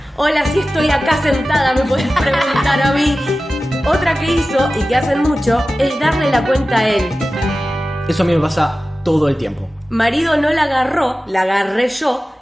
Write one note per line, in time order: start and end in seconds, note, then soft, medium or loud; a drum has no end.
0.45 0.79 G1 medium
0.45 0.60 D4 medium
0.45 0.52 D5 medium
0.45 kick medium
0.45 cross-stick medium
0.45 low agogo medium
0.45 maracas medium
0.57 0.63 B4 medium
0.67 0.74 G4 medium
0.67 closed hi-hat soft
0.79 0.96 E1 medium
0.79 0.94 B3 medium
0.79 0.85 D5 medium
0.79 high conga medium
0.89 0.96 B4 medium
0.89 kick medium
0.89 cross-stick medium
0.89 low agogo medium
0.89 maracas medium
1.01 1.08 C4 medium
1.01 1.07 G4 medium
1.11 1.28 G1 medium
1.11 1.25 D4 medium
1.11 1.18 D5 medium
1.11 cross-stick medium
1.11 closed hi-hat medium
1.11 low conga medium
1.11 low agogo medium
1.11 maracas medium
1.23 1.28 B4 medium
1.32 1.46 D4 medium
1.32 1.40 G4 medium
1.32 kick medium
1.32 maracas medium
1.45 1.62 G1 medium
1.45 1.51 D5 medium
1.54 1.69 E4 medium
1.54 cross-stick medium
1.54 closed hi-hat medium
1.54 low conga medium
1.54 low agogo medium
1.54 maracas medium
1.66 1.72 G4 medium
1.66 high conga medium
1.75 1.90 D4 medium
1.75 kick medium
1.75 maracas medium
1.88 2.05 G2 medium
1.88 cross-stick medium
1.88 low agogo medium
1.98 2.13 B3 medium
1.98 closed hi-hat soft
1.98 low conga medium
1.98 maracas medium
2.10 2.16 D5 medium
2.10 kick medium
2.10 high conga medium
2.19 2.37 D2 medium
2.19 2.34 D4 medium
2.19 2.27 A4 medium
2.19 kick medium
2.19 cross-stick medium
2.19 low agogo medium
2.19 maracas medium
2.31 2.37 F#4 medium
2.41 2.48 D5 medium
2.41 closed hi-hat soft
2.41 maracas medium
2.53 2.87 D3 medium
2.53 2.68 B3 medium
2.53 2.59 A4 medium
2.53 high conga medium
2.61 2.69 F#4 medium
2.61 kick medium
2.61 cross-stick medium
2.61 low agogo medium
2.61 maracas medium
2.74 2.82 C4 medium
2.74 2.80 D5 medium
2.84 2.94 C2 medium
2.84 2.99 D4 medium
2.84 cross-stick medium
2.84 closed hi-hat soft
2.84 high conga medium
2.84 low conga medium
2.84 low agogo medium
2.84 maracas medium
2.95 3.01 F#4 medium
3.06 3.16 C2 loud
3.06 3.21 D4 medium
3.06 kick medium
3.06 maracas medium
3.17 3.35 C3 medium
3.17 3.23 C5 medium
3.27 3.34 G4 medium
3.27 3.43 G4 medium
3.27 cross-stick medium
3.27 closed hi-hat medium
3.27 low conga medium
3.27 low agogo medium
3.27 maracas medium
3.40 3.45 E5 medium
3.40 high conga medium
3.50 3.66 D4 medium
3.50 3.56 C5 medium
3.50 kick medium
3.50 maracas medium
3.60 3.79 C3 medium
3.60 cross-stick medium
3.60 low agogo medium
3.71 3.87 C4 medium
3.71 3.79 E5 medium
3.71 closed hi-hat soft
3.71 low conga medium
3.71 maracas medium
3.83 3.90 C5 medium
3.83 kick medium
3.83 high conga medium
3.93 4.28 G1 medium
3.93 4.08 D4 medium
3.93 4.00 D5 medium
3.93 kick medium
3.93 cross-stick medium
3.93 low agogo medium
3.93 maracas medium
4.06 4.12 B4 medium
4.15 4.22 G4 medium
4.15 closed hi-hat soft
4.15 maracas medium
4.27 4.44 E1 medium
4.27 4.42 B3 medium
4.27 4.34 D5 medium
4.27 high conga medium
4.37 4.44 B4 medium
4.37 kick medium
4.37 cross-stick medium
4.37 low agogo medium
4.37 maracas medium
4.49 4.56 C4 medium
4.49 4.55 G4 medium
4.58 4.76 G1 medium
4.58 4.74 D4 medium
4.58 4.66 G5 medium
4.58 cross-stick medium
4.58 closed hi-hat soft
4.58 high conga medium
4.58 low conga medium
4.58 low agogo medium
4.58 maracas medium
4.70 4.76 B4 medium
4.80 4.95 D4 medium
4.80 4.88 G4 medium
4.80 kick medium
4.80 maracas medium
4.93 5.10 G1 medium
4.93 4.98 D5 medium
5.02 5.17 E4 medium
5.02 cross-stick medium
5.02 closed hi-hat medium
5.02 low conga medium
5.02 low agogo medium
5.02 maracas medium
5.15 5.20 G4 medium
5.15 high conga medium
5.25 5.39 D4 medium
5.25 kick medium
5.25 maracas loud
5.36 5.53 C2 medium
5.36 cross-stick medium
5.36 low agogo medium
5.46 5.61 B3 medium
5.46 closed hi-hat soft
5.46 low conga medium
5.46 maracas medium
5.58 5.64 D5 medium
5.58 kick medium
5.58 high conga medium
5.68 5.84 D2 medium
5.68 5.75 A4 medium
5.68 muted nylon-string guitar stroke medium
5.68 kick medium
5.68 cross-stick medium
5.68 low agogo medium
5.68 maracas medium
5.81 5.86 F#4 medium
5.90 5.97 D5 medium
5.90 closed hi-hat soft
5.90 maracas medium
6.03 6.36 D3 medium
6.03 6.18 B3 medium
6.03 6.08 A4 medium
6.03 high conga medium
6.12 6.19 F#4 medium
6.12 kick medium
6.12 cross-stick medium
6.12 low agogo medium
6.12 maracas medium
6.23 6.30 C4 medium
6.23 6.29 D5 medium
6.33 6.43 C2 medium
6.33 6.48 D4 medium
6.33 cross-stick medium
6.33 closed hi-hat soft
6.33 high conga medium
6.33 low conga medium
6.33 low agogo medium
6.33 maracas medium
6.45 6.51 F#4 medium
6.55 6.64 C2 medium
6.55 6.70 D4 medium
6.55 kick medium
6.55 maracas medium
6.68 6.84 C3 medium
6.68 6.74 G4 medium
6.76 6.91 E4 medium
6.76 muted clean electric guitar stroke medium
6.76 cross-stick medium
6.76 closed hi-hat soft
6.76 low conga medium
6.76 low agogo medium
6.76 maracas medium
6.90 6.95 E5 medium
6.90 high conga medium
6.99 7.14 D4 medium
6.99 7.06 C5 medium
6.99 kick medium
6.99 maracas medium
7.11 7.27 C3 medium
7.11 cross-stick medium
7.11 high conga medium
7.11 low agogo medium
7.20 7.35 C4 medium
7.20 7.27 E5 medium
7.20 snare soft
7.20 low conga medium
7.20 maracas medium
7.32 7.38 C5 medium
7.32 floor tom medium
7.32 high conga medium
7.37 11.20 G4 medium
7.42 11.26 G1 medium
7.42 7.56 G3 medium
7.42 11.26 B4 medium
7.42 kick medium
7.42 crash medium
7.42 high conga medium
7.42 low agogo loud
7.42 maracas medium
7.49 11.32 D5 medium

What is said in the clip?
Hola, si estoy acá sentada, me puedes preguntar a mí. Otra que hizo, y que hacen mucho, es darle la cuenta a él. Eso a mí me pasa todo el tiempo. Marido no la agarró, la agarré yo.